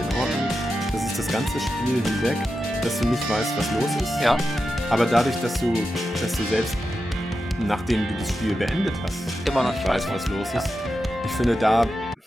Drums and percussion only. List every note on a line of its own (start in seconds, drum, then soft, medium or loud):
0.03 closed hi-hat soft
0.11 kick loud
0.11 crash medium
0.22 closed hi-hat soft
0.31 closed hi-hat medium
0.50 snare loud
0.50 closed hi-hat medium
0.70 closed hi-hat medium
0.80 snare soft
0.89 kick loud
0.89 closed hi-hat medium
1.09 closed hi-hat medium
1.29 snare loud
1.29 closed hi-hat loud
1.39 closed hi-hat soft
1.47 kick medium
1.47 closed hi-hat medium
1.58 closed hi-hat soft
1.67 kick loud
1.67 closed hi-hat loud
1.76 closed hi-hat soft
1.86 closed hi-hat medium
1.96 closed hi-hat soft
2.05 snare loud
2.05 closed hi-hat medium
2.25 closed hi-hat medium
2.35 closed hi-hat soft
2.45 kick loud
2.45 closed hi-hat loud
2.64 closed hi-hat medium
2.74 closed hi-hat soft
2.82 snare loud
2.82 closed hi-hat loud
3.03 kick medium
3.03 closed hi-hat medium
3.13 closed hi-hat soft
3.21 crash loud
3.31 closed hi-hat soft
3.42 closed hi-hat medium
3.60 snare loud
3.60 closed hi-hat medium
3.80 closed hi-hat medium
3.90 snare soft
4.00 kick loud
4.00 closed hi-hat medium
4.20 closed hi-hat medium
4.39 snare loud
4.39 closed hi-hat medium
4.49 closed hi-hat soft
4.58 kick medium
4.58 closed hi-hat medium
4.68 closed hi-hat soft
4.78 kick loud
4.78 closed hi-hat medium
4.87 closed hi-hat soft
4.97 closed hi-hat medium
5.07 closed hi-hat soft
5.16 snare loud
5.16 closed hi-hat medium
5.36 closed hi-hat medium
5.45 closed hi-hat soft
5.55 kick loud
5.55 closed hi-hat medium
5.75 closed hi-hat medium
5.85 closed hi-hat medium
5.95 snare medium
6.15 snare medium
6.34 kick loud
6.34 floor tom medium
6.34 crash medium
6.63 floor tom medium
6.73 kick loud
6.83 floor tom medium
6.92 mid tom medium
7.12 kick loud
7.12 floor tom medium
7.32 floor tom medium
7.32 mid tom medium
7.51 kick loud
7.51 mid tom medium
7.61 floor tom medium
7.90 kick medium
7.90 floor tom medium
8.20 floor tom medium
8.29 kick loud
8.29 snare medium
8.40 floor tom medium
8.49 mid tom medium
8.68 kick loud
8.68 floor tom medium
8.88 floor tom medium
9.08 kick loud
9.08 snare medium
9.27 snare medium
9.47 kick medium
9.47 floor tom medium
9.47 crash medium
9.67 mid tom medium
9.76 floor tom medium
9.86 kick medium
9.98 floor tom medium
10.07 mid tom medium
10.26 kick medium
10.26 floor tom medium
10.56 floor tom medium
10.65 kick medium
10.65 snare medium
10.65 mid tom medium
10.85 floor tom medium
11.04 kick medium
11.04 floor tom medium
11.24 mid tom medium
11.34 floor tom medium
11.44 kick loud
11.54 floor tom medium
11.83 kick medium
11.83 floor tom medium